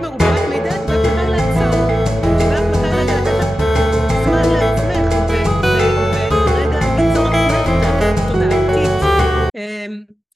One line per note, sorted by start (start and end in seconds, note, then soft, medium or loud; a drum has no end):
0.20 0.33 E2 loud
0.20 0.28 B2 loud
0.20 0.29 B2 medium
0.20 0.29 E3 loud
0.20 0.29 G#3 loud
0.20 0.31 E4 medium
0.20 0.31 G#4 medium
0.20 0.31 B4 loud
0.20 cowbell loud
0.20 high conga loud
0.20 high timbale loud
0.20 claves loud
0.20 maracas loud
0.37 cowbell loud
0.37 high conga soft
0.37 low agogo loud
0.37 claves medium
0.37 maracas medium
0.54 0.82 A3 medium
0.54 0.82 A4 medium
0.54 0.82 C#5 medium
0.54 high conga soft
0.54 low agogo medium
0.70 cowbell medium
0.70 high conga loud
0.70 low agogo medium
0.70 maracas medium
0.87 1.35 D2 medium
0.87 1.16 A3 medium
0.87 1.41 A3 medium
0.87 1.16 A4 medium
0.87 1.16 C5 medium
0.87 cowbell medium
0.87 high conga soft
0.87 maracas soft
1.04 cowbell loud
1.04 high conga soft
1.04 low conga medium
1.04 low agogo loud
1.04 claves medium
1.04 maracas medium
1.21 1.49 A3 medium
1.21 1.50 A4 medium
1.21 1.50 C5 medium
1.21 high conga soft
1.38 2.18 A1 medium
1.38 1.56 C4 medium
1.38 cowbell medium
1.38 high conga medium
1.38 low agogo loud
1.38 claves medium
1.38 maracas medium
1.55 1.69 E3 medium
1.55 1.92 B3 loud
1.55 1.69 E4 medium
1.55 1.70 E5 medium
1.55 high conga medium
1.55 low agogo medium
1.55 maracas soft
1.72 2.00 E3 medium
1.72 2.00 E4 medium
1.72 2.01 E5 medium
1.72 cowbell loud
1.72 maracas medium
1.89 2.07 A3 medium
1.89 high conga soft
1.89 low agogo loud
1.89 claves medium
2.06 2.20 A3 medium
2.06 2.20 A4 medium
2.06 2.21 C#5 medium
2.06 cowbell medium
2.06 high conga loud
2.06 maracas medium
2.23 2.55 E1 medium
2.23 2.51 E3 loud
2.23 2.78 G#3 medium
2.23 2.51 E4 medium
2.23 2.51 E5 medium
2.23 cowbell medium
2.23 high conga soft
2.23 low agogo medium
2.23 maracas soft
2.40 cowbell loud
2.40 high conga soft
2.40 low agogo loud
2.40 claves medium
2.40 maracas medium
2.57 2.73 E1 medium
2.57 2.85 G#3 medium
2.57 2.85 G#4 medium
2.57 2.85 B4 medium
2.57 high conga soft
2.57 maracas medium
2.74 3.53 F#1 medium
2.74 2.92 B3 medium
2.74 cowbell medium
2.74 high conga medium
2.74 low agogo medium
2.74 maracas medium
2.91 3.19 F#3 medium
2.91 3.23 B3 loud
2.91 3.19 F#4 medium
2.91 3.19 F#5 medium
2.91 high conga medium
2.91 maracas soft
3.08 cowbell loud
3.08 high conga soft
3.08 low agogo loud
3.08 claves medium
3.08 maracas medium
3.25 3.53 A3 medium
3.25 3.41 A3 medium
3.25 3.53 A4 medium
3.25 3.53 C#5 medium
3.25 high conga soft
3.25 low agogo medium
3.25 maracas medium
3.41 cowbell medium
3.41 high conga loud
3.41 low agogo medium
3.41 maracas medium
3.58 4.06 D2 medium
3.58 3.87 A3 medium
3.58 4.13 A3 loud
3.58 3.87 A4 medium
3.58 3.87 C5 medium
3.58 cowbell medium
3.58 high conga soft
3.58 maracas soft
3.75 cowbell loud
3.75 high conga soft
3.75 low conga medium
3.75 low agogo loud
3.75 claves medium
3.75 maracas medium
3.92 4.20 A3 medium
3.92 4.21 A4 medium
3.92 4.21 C5 medium
3.92 high conga soft
3.92 low conga medium
3.92 maracas medium
4.09 4.89 A1 medium
4.09 4.29 C4 medium
4.09 cowbell medium
4.09 high conga medium
4.09 low agogo loud
4.09 claves medium
4.09 maracas medium
4.26 4.40 E3 medium
4.26 4.61 B3 loud
4.26 4.40 E4 medium
4.26 4.41 E5 medium
4.26 high conga medium
4.26 low agogo medium
4.26 maracas soft
4.43 4.71 E3 medium
4.43 4.72 E4 medium
4.43 4.72 E5 medium
4.43 cowbell loud
4.43 high conga soft
4.43 maracas medium
4.60 4.71 A3 loud
4.60 high conga soft
4.60 low agogo loud
4.60 claves medium
4.77 4.92 A3 medium
4.77 4.92 A4 medium
4.77 4.92 C#5 medium
4.77 cowbell medium
4.77 high conga medium
4.77 maracas medium
4.94 5.42 E1 medium
4.94 5.22 E3 medium
4.94 5.23 E4 medium
4.94 5.23 E5 medium
4.94 cowbell medium
4.94 high conga soft
4.94 low agogo medium
4.94 maracas soft
5.11 cowbell loud
5.11 high conga soft
5.11 low agogo loud
5.11 claves medium
5.11 maracas medium
5.28 5.56 G#3 medium
5.28 5.48 E4 loud
5.28 5.57 G#4 medium
5.28 5.57 B4 medium
5.28 high conga soft
5.28 maracas medium
5.45 6.24 F#1 medium
5.45 5.63 G#4 medium
5.45 cowbell medium
5.45 high conga medium
5.45 low agogo medium
5.45 maracas medium
5.62 5.90 F#3 medium
5.62 5.91 F#4 medium
5.62 5.82 B4 loud
5.62 5.91 F#5 medium
5.62 high conga medium
5.62 maracas soft
5.79 6.30 A4 loud
5.79 cowbell loud
5.79 high conga soft
5.79 low agogo loud
5.79 claves medium
5.79 maracas medium
5.96 6.24 A3 medium
5.96 6.25 A4 medium
5.96 6.25 C#5 medium
5.96 high conga soft
5.96 low agogo medium
6.13 cowbell medium
6.13 high conga loud
6.13 low agogo medium
6.13 maracas medium
6.29 6.78 D2 loud
6.29 6.58 A3 medium
6.29 6.49 G#4 loud
6.29 6.58 A4 medium
6.29 6.58 C5 medium
6.29 cowbell medium
6.29 high conga soft
6.29 maracas soft
6.46 6.64 F#4 medium
6.46 cowbell loud
6.46 high conga soft
6.46 low conga medium
6.46 low agogo loud
6.46 claves medium
6.46 maracas medium
6.64 6.92 A3 medium
6.64 6.81 A3 medium
6.64 6.92 A4 medium
6.64 6.92 C5 medium
6.64 high conga soft
6.81 7.60 A1 medium
6.81 7.00 C4 medium
6.81 cowbell medium
6.81 high conga medium
6.81 low agogo loud
6.81 claves medium
6.81 maracas medium
6.98 7.12 E3 medium
6.98 7.12 E4 medium
6.98 7.18 E4 loud
6.98 7.12 E5 medium
6.98 high conga medium
6.98 low agogo medium
6.98 maracas soft
7.14 7.43 E3 medium
7.14 7.33 D#4 loud
7.14 7.43 E4 medium
7.14 7.43 E5 medium
7.14 cowbell loud
7.14 maracas medium
7.32 7.52 E4 loud
7.32 high conga soft
7.32 low agogo loud
7.32 claves medium
7.49 7.63 A3 medium
7.49 7.67 D#4 loud
7.49 7.63 A4 medium
7.49 7.63 C#5 medium
7.49 cowbell medium
7.49 high conga loud
7.49 maracas medium
7.66 8.13 E1 loud
7.66 7.94 E3 loud
7.66 7.86 C4 loud
7.66 7.94 E4 medium
7.66 7.94 E5 loud
7.66 cowbell medium
7.66 high conga soft
7.66 low agogo medium
7.66 maracas soft
7.83 8.00 C#4 loud
7.83 cowbell loud
7.83 high conga soft
7.83 low agogo loud
7.83 claves medium
7.83 maracas medium
7.99 8.28 G#3 medium
7.99 8.11 G#3 loud
7.99 8.28 G#4 medium
7.99 8.28 B4 medium
7.99 high conga soft
7.99 maracas medium
8.17 8.96 F#1 medium
8.17 cowbell medium
8.17 high conga medium
8.17 low agogo medium
8.17 maracas medium
8.34 8.62 F#3 medium
8.34 8.62 F#4 medium
8.34 8.62 F#5 medium
8.34 high conga medium
8.34 maracas soft
8.51 8.68 E4 medium
8.51 cowbell loud
8.51 high conga soft
8.51 low agogo loud
8.51 claves medium
8.51 maracas medium
8.68 8.96 A3 medium
8.68 9.04 F#4 loud
8.68 8.96 A4 medium
8.68 8.96 C#5 medium
8.68 high conga soft
8.68 low agogo medium
8.84 cowbell medium
8.84 high conga loud
8.84 low agogo medium
8.84 maracas medium
9.02 9.49 D2 loud
9.02 9.30 A3 medium
9.02 9.22 G4 loud
9.02 9.30 A4 medium
9.02 9.30 C5 medium
9.02 cowbell medium
9.02 high conga soft
9.02 maracas soft
9.19 9.50 F#4 loud
9.19 cowbell loud
9.19 high conga soft
9.19 low conga medium
9.19 low agogo loud
9.19 claves medium
9.19 maracas medium
9.36 9.50 A3 medium
9.36 9.50 A4 medium
9.36 9.50 C5 medium
9.36 high conga soft